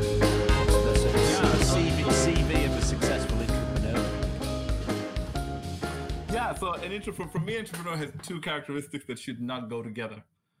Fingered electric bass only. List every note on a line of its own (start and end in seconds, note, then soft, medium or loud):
0.12 0.39 G#1 medium
0.49 0.63 F#1 loud
0.69 0.88 G#1 loud
0.95 1.10 A#1 loud
1.15 1.25 G#1 loud
1.42 1.50 G#1 medium
1.53 1.60 A#1 medium
1.62 1.82 C2 loud
1.89 2.04 E2 medium
2.09 2.29 D2 medium
2.36 2.50 D2 medium
2.55 2.75 C2 medium
2.83 2.97 D2 medium
3.03 3.22 C2 loud
3.29 3.44 B1 loud
3.48 3.68 C2 loud
3.77 3.91 D#2 medium
3.96 4.15 A#1 medium
4.23 4.37 C2 medium
4.43 4.62 C2 medium
4.69 4.84 G#1 medium
4.90 5.00 G#2 loud
5.17 5.24 A#1 medium
5.27 5.34 C2 medium
5.36 5.56 C#2 loud
5.64 5.78 F2 medium
5.83 6.03 D#2 medium
6.10 6.24 D#2 medium
6.29 6.49 C#2 medium
6.57 6.71 D#2 medium
6.77 6.97 C#2 loud
7.04 7.18 F1 medium
7.23 7.43 F#1 medium
7.51 7.65 A#1 loud
7.70 7.90 G#1 medium
7.98 8.12 A#1 loud
8.18 8.37 A#1 medium
8.45 8.59 F#1 medium
8.64 8.84 F#2 loud
8.92 8.99 F1 medium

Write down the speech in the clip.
What's the sort of yeah, C- so, CV, so, CV of a successful entrepreneur look like? Yeah, so an entrepreneur for me, entrepreneur has two characteristics that should not go together